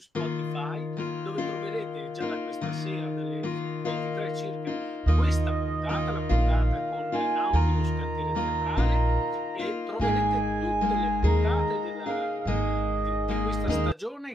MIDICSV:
0, 0, Header, 1, 4, 480
1, 0, Start_track
1, 0, Tempo, 820793
1, 87, Time_signature, 6, 3, 24, 8
1, 8140, End_track
2, 0, Start_track
2, 0, Title_t, "Accordion"
2, 0, Program_c, 0, 21
2, 2960, Note_on_c, 0, 75, 77
2, 3688, Note_on_c, 0, 77, 75
2, 3707, Note_off_c, 0, 75, 0
2, 4176, Note_on_c, 0, 80, 84
2, 4183, Note_off_c, 0, 77, 0
2, 4416, Note_on_c, 0, 82, 96
2, 4420, Note_off_c, 0, 80, 0
2, 5590, Note_off_c, 0, 82, 0
2, 5857, Note_on_c, 0, 80, 96
2, 6587, Note_on_c, 0, 82, 89
2, 6595, Note_off_c, 0, 80, 0
2, 7057, Note_on_c, 0, 77, 76
2, 7073, Note_off_c, 0, 82, 0
2, 7239, Note_off_c, 0, 77, 0
2, 7251, Note_on_c, 0, 77, 54
2, 7291, Note_off_c, 0, 77, 0
2, 7296, Note_on_c, 0, 75, 80
2, 8140, Note_off_c, 0, 75, 0
2, 8140, End_track
3, 0, Start_track
3, 0, Title_t, "Steel-string acoustic guitar"
3, 0, Program_c, 1, 25
3, 87, Note_on_c, 1, 51, 52
3, 90, Note_on_c, 1, 58, 53
3, 92, Note_on_c, 1, 63, 51
3, 94, Note_on_c, 1, 65, 64
3, 564, Note_off_c, 1, 51, 0
3, 566, Note_on_c, 1, 51, 49
3, 572, Note_off_c, 1, 58, 0
3, 572, Note_off_c, 1, 63, 0
3, 574, Note_on_c, 1, 58, 43
3, 574, Note_on_c, 1, 63, 49
3, 580, Note_off_c, 1, 65, 0
3, 582, Note_on_c, 1, 65, 50
3, 799, Note_off_c, 1, 65, 0
3, 801, Note_off_c, 1, 63, 0
3, 805, Note_off_c, 1, 58, 0
3, 806, Note_on_c, 1, 65, 58
3, 807, Note_off_c, 1, 51, 0
3, 808, Note_on_c, 1, 63, 49
3, 812, Note_on_c, 1, 58, 46
3, 815, Note_on_c, 1, 51, 50
3, 1286, Note_off_c, 1, 65, 0
3, 1289, Note_on_c, 1, 65, 47
3, 1294, Note_off_c, 1, 63, 0
3, 1296, Note_on_c, 1, 63, 42
3, 1298, Note_off_c, 1, 58, 0
3, 1301, Note_on_c, 1, 58, 37
3, 1306, Note_off_c, 1, 51, 0
3, 1528, Note_off_c, 1, 58, 0
3, 1529, Note_off_c, 1, 65, 0
3, 1529, Note_on_c, 1, 51, 58
3, 1530, Note_off_c, 1, 63, 0
3, 1535, Note_on_c, 1, 58, 53
3, 1537, Note_on_c, 1, 63, 61
3, 1541, Note_on_c, 1, 65, 63
3, 2000, Note_off_c, 1, 51, 0
3, 2002, Note_off_c, 1, 58, 0
3, 2007, Note_on_c, 1, 51, 49
3, 2008, Note_off_c, 1, 63, 0
3, 2009, Note_on_c, 1, 58, 49
3, 2010, Note_off_c, 1, 65, 0
3, 2015, Note_on_c, 1, 63, 49
3, 2017, Note_on_c, 1, 65, 52
3, 2244, Note_off_c, 1, 65, 0
3, 2248, Note_off_c, 1, 51, 0
3, 2248, Note_off_c, 1, 58, 0
3, 2250, Note_off_c, 1, 63, 0
3, 2251, Note_on_c, 1, 65, 61
3, 2255, Note_on_c, 1, 58, 49
3, 2257, Note_on_c, 1, 63, 58
3, 2259, Note_on_c, 1, 51, 45
3, 2723, Note_off_c, 1, 65, 0
3, 2725, Note_off_c, 1, 63, 0
3, 2730, Note_on_c, 1, 65, 43
3, 2732, Note_off_c, 1, 58, 0
3, 2732, Note_on_c, 1, 63, 41
3, 2735, Note_off_c, 1, 51, 0
3, 2741, Note_on_c, 1, 58, 38
3, 2964, Note_off_c, 1, 58, 0
3, 2965, Note_off_c, 1, 63, 0
3, 2968, Note_on_c, 1, 51, 55
3, 2969, Note_off_c, 1, 65, 0
3, 2971, Note_on_c, 1, 58, 60
3, 2972, Note_on_c, 1, 63, 62
3, 2976, Note_on_c, 1, 65, 59
3, 3441, Note_off_c, 1, 51, 0
3, 3444, Note_on_c, 1, 51, 46
3, 3445, Note_off_c, 1, 58, 0
3, 3447, Note_on_c, 1, 58, 49
3, 3449, Note_off_c, 1, 65, 0
3, 3450, Note_off_c, 1, 63, 0
3, 3452, Note_on_c, 1, 63, 55
3, 3456, Note_on_c, 1, 65, 55
3, 3673, Note_off_c, 1, 65, 0
3, 3680, Note_on_c, 1, 65, 60
3, 3681, Note_off_c, 1, 63, 0
3, 3684, Note_off_c, 1, 58, 0
3, 3685, Note_off_c, 1, 51, 0
3, 3688, Note_on_c, 1, 63, 53
3, 3691, Note_on_c, 1, 58, 52
3, 3692, Note_on_c, 1, 51, 48
3, 4158, Note_off_c, 1, 65, 0
3, 4165, Note_on_c, 1, 65, 45
3, 4168, Note_off_c, 1, 63, 0
3, 4170, Note_on_c, 1, 63, 46
3, 4171, Note_off_c, 1, 51, 0
3, 4173, Note_off_c, 1, 58, 0
3, 4175, Note_on_c, 1, 58, 37
3, 4402, Note_off_c, 1, 58, 0
3, 4406, Note_off_c, 1, 63, 0
3, 4406, Note_on_c, 1, 51, 62
3, 4408, Note_off_c, 1, 65, 0
3, 4409, Note_on_c, 1, 58, 62
3, 4413, Note_on_c, 1, 63, 61
3, 4416, Note_on_c, 1, 65, 68
3, 4876, Note_off_c, 1, 51, 0
3, 4883, Note_on_c, 1, 51, 46
3, 4886, Note_off_c, 1, 58, 0
3, 4888, Note_on_c, 1, 58, 54
3, 4889, Note_off_c, 1, 63, 0
3, 4890, Note_off_c, 1, 65, 0
3, 4891, Note_on_c, 1, 63, 52
3, 4897, Note_on_c, 1, 65, 60
3, 5124, Note_off_c, 1, 65, 0
3, 5126, Note_off_c, 1, 63, 0
3, 5127, Note_off_c, 1, 51, 0
3, 5129, Note_off_c, 1, 58, 0
3, 5131, Note_on_c, 1, 65, 68
3, 5133, Note_on_c, 1, 63, 62
3, 5140, Note_on_c, 1, 51, 48
3, 5140, Note_on_c, 1, 58, 58
3, 5604, Note_off_c, 1, 65, 0
3, 5611, Note_off_c, 1, 63, 0
3, 5611, Note_on_c, 1, 65, 55
3, 5614, Note_on_c, 1, 63, 46
3, 5615, Note_off_c, 1, 51, 0
3, 5621, Note_off_c, 1, 58, 0
3, 5623, Note_on_c, 1, 58, 39
3, 5850, Note_off_c, 1, 58, 0
3, 5850, Note_off_c, 1, 63, 0
3, 5850, Note_off_c, 1, 65, 0
3, 5853, Note_on_c, 1, 56, 60
3, 5857, Note_on_c, 1, 58, 58
3, 5857, Note_on_c, 1, 63, 58
3, 5861, Note_on_c, 1, 68, 62
3, 6316, Note_off_c, 1, 56, 0
3, 6323, Note_on_c, 1, 56, 53
3, 6327, Note_off_c, 1, 58, 0
3, 6329, Note_off_c, 1, 63, 0
3, 6329, Note_on_c, 1, 58, 51
3, 6331, Note_off_c, 1, 68, 0
3, 6336, Note_on_c, 1, 63, 52
3, 6338, Note_on_c, 1, 68, 54
3, 6566, Note_off_c, 1, 68, 0
3, 6567, Note_off_c, 1, 56, 0
3, 6569, Note_off_c, 1, 63, 0
3, 6570, Note_off_c, 1, 58, 0
3, 6573, Note_on_c, 1, 68, 68
3, 6576, Note_on_c, 1, 63, 60
3, 6578, Note_on_c, 1, 56, 47
3, 6578, Note_on_c, 1, 58, 50
3, 7045, Note_off_c, 1, 68, 0
3, 7049, Note_off_c, 1, 63, 0
3, 7052, Note_on_c, 1, 68, 43
3, 7054, Note_off_c, 1, 56, 0
3, 7056, Note_on_c, 1, 63, 39
3, 7061, Note_off_c, 1, 58, 0
3, 7063, Note_on_c, 1, 58, 37
3, 7288, Note_off_c, 1, 58, 0
3, 7291, Note_off_c, 1, 68, 0
3, 7293, Note_off_c, 1, 63, 0
3, 7293, Note_on_c, 1, 56, 64
3, 7295, Note_on_c, 1, 58, 60
3, 7299, Note_on_c, 1, 63, 62
3, 7299, Note_on_c, 1, 68, 64
3, 7762, Note_off_c, 1, 56, 0
3, 7769, Note_on_c, 1, 56, 50
3, 7771, Note_off_c, 1, 58, 0
3, 7772, Note_off_c, 1, 63, 0
3, 7774, Note_on_c, 1, 58, 53
3, 7775, Note_off_c, 1, 68, 0
3, 7779, Note_on_c, 1, 63, 48
3, 7783, Note_on_c, 1, 68, 57
3, 8000, Note_off_c, 1, 68, 0
3, 8003, Note_off_c, 1, 63, 0
3, 8006, Note_off_c, 1, 58, 0
3, 8007, Note_on_c, 1, 68, 63
3, 8008, Note_off_c, 1, 56, 0
3, 8010, Note_on_c, 1, 63, 67
3, 8013, Note_on_c, 1, 58, 58
3, 8015, Note_on_c, 1, 56, 61
3, 8140, Note_off_c, 1, 56, 0
3, 8140, Note_off_c, 1, 58, 0
3, 8140, Note_off_c, 1, 63, 0
3, 8140, Note_off_c, 1, 68, 0
3, 8140, End_track
4, 0, Start_track
4, 0, Title_t, "Upright bass"
4, 0, Program_c, 2, 32
4, 2960, Note_on_c, 2, 39, 71
4, 3662, Note_off_c, 2, 39, 0
4, 3686, Note_on_c, 2, 34, 85
4, 3916, Note_off_c, 2, 34, 0
4, 4403, Note_on_c, 2, 39, 74
4, 5103, Note_off_c, 2, 39, 0
4, 5127, Note_on_c, 2, 34, 86
4, 5356, Note_off_c, 2, 34, 0
4, 5845, Note_on_c, 2, 32, 76
4, 6544, Note_off_c, 2, 32, 0
4, 6565, Note_on_c, 2, 39, 88
4, 6796, Note_off_c, 2, 39, 0
4, 7283, Note_on_c, 2, 32, 74
4, 7983, Note_off_c, 2, 32, 0
4, 8000, Note_on_c, 2, 39, 90
4, 8140, Note_off_c, 2, 39, 0
4, 8140, End_track
0, 0, End_of_file